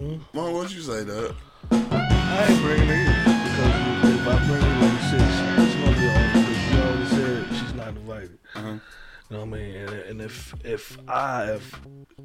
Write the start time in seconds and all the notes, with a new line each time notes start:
1.71 snare
1.91 F#5, mid tom
2.10 F#2 C#3 F#3, kick, open hi-hat
2.48 A#5, snare, open hi-hat
2.78 E2 B2, kick
2.87 F#2 C#3 A5, open hi-hat
3.06 A2 E3 A3, kick
3.26 G#5, snare, open hi-hat
3.45 F#2 C#3, crash
3.64 F#2 C#3 F#3 F#5, kick
4.03 snare, open hi-hat
4.32 E2 B2, kick
4.40 F#2 C#3, open hi-hat
4.60 A2 E3 A3, kick
4.81 snare, open hi-hat
5.01 F#2 C#3 F#5
5.19 F#2 C#3 F#3, kick, crash
5.58 A#5, snare, open hi-hat
5.86 E2 B2, kick
5.96 F#2 C#3 A5, open hi-hat
6.15 A2 E3 A3, kick
6.34 A#5, snare, open hi-hat
6.54 F#2 C#3, crash
6.72 F#2 C#3 F#3 F#5, kick
7.11 snare, open hi-hat
7.40 E2 B2
7.48 C#3 G#3 C#4, snare
7.68 E2 B2, kick
7.78 F#2 C#3
7.87 F#3 C#4, mid tom
7.96 F#2 C#3
8.07 A2 E3 A3, floor tom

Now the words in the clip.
Mom, what you say, that? I ain't bringing her either because if, if I bring her, like he said, it's, it's gonna be an altercation. She already said she's not invited. Uh-huh. You know what I mean? And, and if if I if